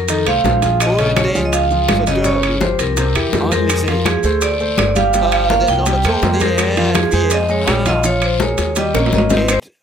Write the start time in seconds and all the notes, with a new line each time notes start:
Already playing: F2
0.07 D#3 D#4 A4 D#5, high bongo, high conga, high timbale, long guiro, maracas
0.26 C2 A3 A4 C5 F5, high bongo, high conga, high timbale, claves, maracas
0.44 A#1 A3 A4 C5, high bongo, low bongo, high conga, low timbale, short guiro, maracas
0.62 F3 F4 G#4, high bongo, high conga, high timbale, short guiro, maracas
0.80 D#5, high bongo, high conga, high timbale, long guiro, claves, maracas
0.99 C#3 C#4 C#5, high conga, high timbale, maracas
1.16 C#5, high bongo, high conga, high timbale, low timbale, short guiro, claves, maracas
1.34 C#2 F3 F4 G#4, high conga, short guiro, maracas
1.45 D#5
1.52 F5, high bongo, high conga, high timbale, long guiro, maracas
1.70 F3 F4 G#4, high conga, maracas
1.88 G1, high bongo, low bongo, high conga, high timbale, low timbale, short guiro, claves, maracas
2.07 C#3 C#4 C#5 D#5, high conga, high timbale, short guiro, maracas
2.24 C#3 C#4 C#5, high bongo, high conga, long guiro, maracas
2.43 high conga, high timbale, claves, maracas
2.61 F3 F4 G4 C5, high bongo, high conga, low timbale, short guiro, maracas
2.79 C2 A#4, high bongo, high conga, high timbale, short guiro, maracas
2.97 C3 C4 C5, high bongo, high conga, high timbale, long guiro, maracas
3.15 E2 E3 E4 G4, high bongo, high conga, high timbale, claves, maracas
3.33 F2 E3 E4 G4, high bongo, low bongo, high conga, low timbale, short guiro, maracas
3.51 G#3 G#4 A#4 C5, high bongo, high conga, high timbale, short guiro, maracas
3.69 high bongo, high conga, high timbale, long guiro, claves, maracas
3.87 F3 F4 F5, high conga, high timbale, maracas
4.05 G#4, high bongo, high conga, high timbale, low timbale, short guiro, claves, maracas
4.23 D2 A3 A4 C5, high conga, short guiro, maracas
4.41 D5, high bongo, high conga, high timbale, long guiro, maracas
4.60 A3 A4 C5, high conga, maracas
4.78 G1 D5, high bongo, low bongo, high conga, high timbale, low timbale, short guiro, claves, maracas
4.89 D5
4.96 G3 G4 F5 G5, high conga, high timbale, short guiro, maracas
5.13 G3 G4 G5, high bongo, high conga, long guiro, maracas
5.31 high conga, high timbale, claves, maracas
5.50 A#3 A#4 C#5 F5, high bongo, high conga, low timbale, short guiro, maracas
5.67 C2 G5, high bongo, high conga, high timbale, short guiro, maracas
5.86 G3 G4 G5, high bongo, high conga, high timbale, long guiro, maracas
6.04 E2 A#3 A#4 C5, high bongo, high conga, high timbale, claves, maracas
6.21 F2 A#3 A#4 C5, high bongo, low bongo, high conga, low timbale, short guiro, maracas
6.34 G#4
6.40 G#3 G#4 A#4 C5, high bongo, high conga, high timbale, short guiro, maracas
6.58 high bongo, high conga, high timbale, long guiro, claves, maracas
6.76 F3 F4 F5, high conga, high timbale, maracas
6.94 G#4, high bongo, high conga, high timbale, low timbale, short guiro, claves, maracas
7.11 F2 G#3 G#4 C5, high conga, short guiro, maracas
7.30 D#5, high bongo, high conga, high timbale, long guiro, maracas
7.48 G#3 G#4 C#5 D#5, high conga, maracas
7.67 A#1, high bongo, low bongo, high conga, high timbale, low timbale, short guiro, claves, maracas
7.86 F3 F4 D#5 F5, high conga, high timbale, short guiro, maracas
8.03 F3 F4 C#5 F5, high bongo, high conga, long guiro, maracas
8.22 C5, high conga, high timbale, claves, maracas
8.40 G#3 G#4 A#4 C#5, high bongo, high conga, low timbale, short guiro, maracas
8.58 D#2, high bongo, high conga, high timbale, short guiro, maracas
8.76 G3 G4 D#5 G5, high bongo, high conga, high timbale, long guiro, maracas
8.94 A#1 A#3 A#4 C#5, low bongo, high conga, high timbale, claves, maracas
9.06 low timbale
9.11 G#1 A#3 A#4 C#5 D#5, low bongo, high conga, short guiro, maracas
9.18 low timbale
9.30 C4 C5 D#5, low bongo, high conga, low timbale, short guiro, maracas
9.48 C4 C5 D#5, high bongo, high conga, high timbale, long guiro, claves, maracas